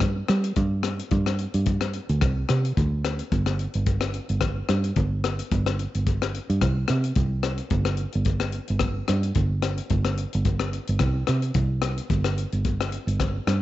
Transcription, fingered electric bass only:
Already playing: G2
0.29 G3
0.57 G2
1.12 G2
1.54 G2
2.09 D2
2.22 C2
2.50 C3
2.77 D2
3.32 G1
3.75 G1
4.30 G1
4.69 G2
4.97 G1
5.52 G1
5.95 G1
6.50 G2
6.62 C2
6.90 C3
7.16 C2
7.71 G1
8.15 G1
8.70 G1
9.09 G2
9.36 G1
9.91 G1
10.35 G1
10.89 G1
11.00 C2
11.28 C3
11.55 C2
12.10 G1
12.53 G1
13.07 G1
13.47 G2

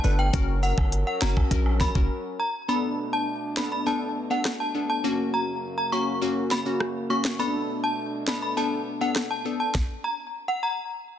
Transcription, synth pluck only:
0.04 D4 A4 B4
0.33 C#4 F#4 A#4
1.21 C#4 F#4 A#4
1.51 C#4 F#4 A#4
1.95 C#4 F#4 A#4
2.68 B3 D4 A4
3.57 B3 D4 A4
3.86 B3 D4 A4
4.30 B3 D4 A4
4.74 B3 D4 A4
5.04 A#3 C#4 F#4
5.92 A#3 C#4 F#4
6.21 A#3 C#4 F#4
6.66 A#3 C#4 F#4
7.10 A#3 C#4 F#4
7.39 B3 D4 A4
8.27 B3 D4 A4
8.57 B3 D4 A4
9.01 B3 D4 A4
9.45 B3 D4 A4

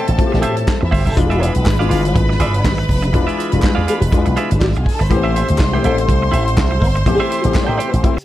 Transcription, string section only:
Already playing: A4 A5
0.85 E4 E5
0.92 F4 F5
1.01 G4 G5
1.09 A4 A5
1.15 B4 B5
4.60 D4 D5
4.67 E4 E5
4.76 F4 F5
4.84 G#4 G#5
4.92 A4 A5
5.01 B4 B5
5.09 C5 C6

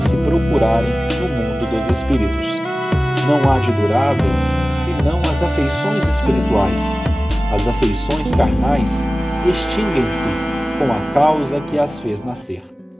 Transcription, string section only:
Already playing: E5
2.12 B5
4.19 F#5 A5
6.26 A4 F5
8.33 C3 A4 G5

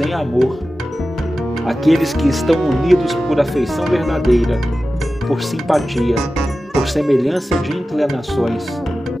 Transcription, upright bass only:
Already playing: F2
0.61 E2
0.99 E2
1.18 D#2
2.14 D#2
2.72 C2
3.68 F2
4.06 C2
4.25 A#1
5.21 A#2
5.78 C#2
6.17 C#2
6.36 C#2
6.75 C#2
7.52 F2
8.28 F2
8.86 E2

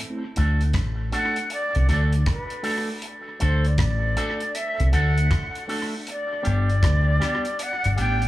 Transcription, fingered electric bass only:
0.38 D2
0.74 A1
1.76 C2
1.89 D2
3.42 D2
3.79 A1
4.80 C2
4.94 D2
6.47 G1
6.83 D2
7.85 G1
7.98 A1

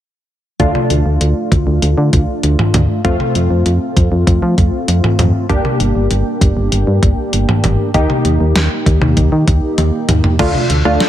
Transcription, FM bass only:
0.60 D2
0.90 D2
1.06 D2
1.21 D2
1.52 D2
1.67 D2
1.82 D2
1.98 D3
2.13 D2
2.43 D2
2.74 D2
3.05 F2
3.35 F2
3.50 F2
3.66 F2
3.97 F2
4.12 F2
4.27 F2
4.42 F3
4.58 F2
4.88 F2
5.19 F2
5.50 G1
5.80 G1
5.95 G1
6.11 G1
6.41 G1
6.57 G1
6.72 G1
6.87 G2
7.03 G1
7.33 G1
7.64 G1
7.94 D#2
8.25 D#2
8.40 D#2
8.56 D#2
8.86 D#2
9.02 D#2
9.17 D#2
9.32 D#3
9.48 D#2
9.78 D#2
10.09 D#2
10.39 D2
10.70 D2
10.85 D2

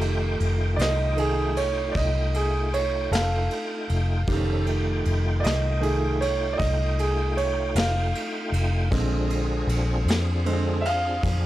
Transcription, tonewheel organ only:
Already playing: A3 D#4 F4 G5
4.27 C#4 D#4 A4 C5
4.67 A3 D#4 F4 G5
8.90 C4 D4 F4 G#4

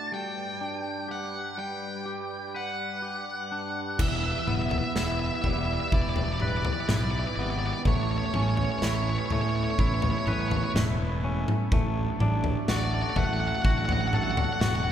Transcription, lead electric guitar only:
Already playing: A5
0.14 G5
1.11 F#5
1.59 G5
2.56 F#5
4.01 E5
4.08 E5
4.16 E5
4.24 E5
4.32 E5
4.39 E5
4.47 E5
4.55 E5
4.62 E5
4.71 E5
4.78 E5
4.84 E5
4.97 E5
5.04 E5
5.12 E5
5.19 E5
5.26 E5
5.35 E5
5.42 E5
5.50 E5
5.57 E5
5.65 E5
5.74 E5
5.80 E5
5.88 E5
5.94 D5
6.02 D5
6.09 D5
6.17 D5
6.25 D5
6.33 D5
6.41 D5
6.48 D5
6.57 D5
6.65 D5
6.73 D5
6.81 D5
6.88 D5
6.96 D5
7.04 D5
7.11 D5
7.19 D5
7.27 D5
7.36 D5
7.43 D5
7.50 D5
7.59 D5
7.66 D5
7.73 D5
7.87 C#5
7.95 C#5
8.03 C#5
8.11 C#5
8.18 C#5
8.26 C#5
8.34 C#5
8.42 C#5
8.49 C#5
8.56 C#5
8.64 C#5
8.72 C#5
8.79 C#5
8.86 C#5
8.94 C#5
9.03 C#5
9.10 C#5
9.19 C#5
9.26 C#5
9.32 C#5
9.41 C#5
9.49 C#5
9.56 C#5
9.64 C#5
9.71 C#5
9.80 C#5
9.87 C#5
9.94 C#5
10.02 C#5
10.10 C#5
10.18 C#5
10.26 C#5
10.33 C#5
10.41 C#5
10.48 C#5
10.57 C#5
10.64 C#5
12.69 D5
12.77 D5
12.84 D5
12.94 D5
13.02 D5
13.10 D5
13.17 F#5
13.25 F#5
13.34 F#5
13.40 F#5
13.48 F#5
13.55 F#5
13.62 F#5
13.71 F#5
13.78 F#5
13.85 F#5
13.92 F#5
14.01 F#5
14.08 F#5
14.16 F#5
14.24 F#5
14.31 F#5
14.39 F#5
14.45 F#5
14.53 F#5
14.61 F#5
14.68 F#5
14.76 F#5
14.84 F#5

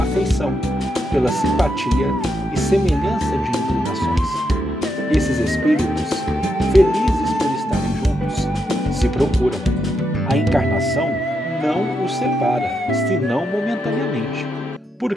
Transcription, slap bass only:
0.00 B1
0.31 C2
0.63 C2
1.12 B1
1.44 D2
1.92 C2
2.24 A1
2.56 C#2
2.89 D2
3.21 D2
3.69 C2
4.02 E2
4.50 D2
5.14 D#2
5.79 D#2
6.27 D2
6.60 C2
7.08 D#2
7.72 F#1
8.05 G1
8.37 G1
8.85 F#1
9.18 A1
9.66 G1
10.14 G2
10.46 B1

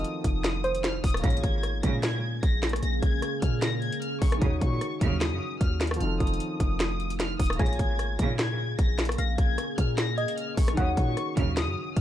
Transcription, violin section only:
Already playing: D#6
0.25 D#6
0.84 F6
1.04 D#6
1.23 A#6
1.44 G#6
1.83 A#6
2.03 G#6
2.43 A#6
2.83 A#6
3.03 G#6
3.42 F6
3.62 A#6
3.82 G#6
4.02 F6
4.21 C#6
4.41 D#6
4.62 C#6
5.02 F6
5.21 D#6
5.60 F6
6.00 F6
6.20 D#6
6.61 D#6
7.20 F6
7.40 D#6
7.59 A#6
7.79 G#6
8.19 A#6
8.39 G#6
8.79 A#6
9.19 A#6
9.39 G#6
9.78 F6
9.98 A#6
10.18 G#6
10.38 F6
10.57 C#6
10.77 D#6
10.98 C#6
11.37 F6
11.57 D#6
11.96 F6

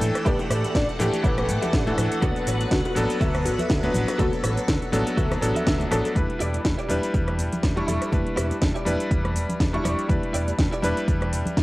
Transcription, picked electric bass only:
0.01 A2
0.26 A1
0.50 A2
0.64 muted picked electric bass stroke
0.75 A1
1.00 A2
1.24 A1
1.49 A2
1.73 A1
1.98 A2
2.22 D2
2.47 A1
2.72 D2
2.96 A1
3.21 D2
3.45 A1
3.59 muted picked electric bass stroke
3.70 D2
3.94 A1
4.19 D2
4.43 A1
4.57 muted picked electric bass stroke
4.68 D2
4.93 A1
5.17 D2
5.42 A1
5.67 D2
5.91 A1
6.16 E2
6.40 E1
6.65 E2
6.90 E1
7.14 E2
7.39 E1
7.63 E2
7.88 E1
8.13 E2
8.37 E1
8.51 muted picked electric bass stroke
8.62 E2
8.86 E1
9.11 E2
9.35 E1
9.49 muted picked electric bass stroke
9.60 E2
9.85 E1
10.09 E2
10.34 E1
10.59 E2
10.83 E1
11.08 E2
11.32 E1
11.46 muted picked electric bass stroke
11.57 E2

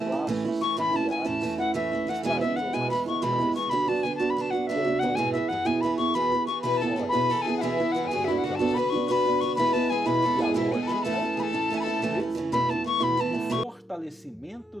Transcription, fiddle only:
6.65 B4
6.82 A4
7.13 B4
7.31 A4
7.45 G#4
7.61 E4
8.09 G#4
8.27 E4
8.44 F#4
8.59 A4
8.77 B4
9.09 B4
9.58 B4
9.92 G#4
10.07 B4
10.25 A4
10.41 G#4
10.56 E4
10.73 G#4
10.83 A4
10.93 G#4
11.03 A4
11.36 G#4
11.43 A4
11.81 A4

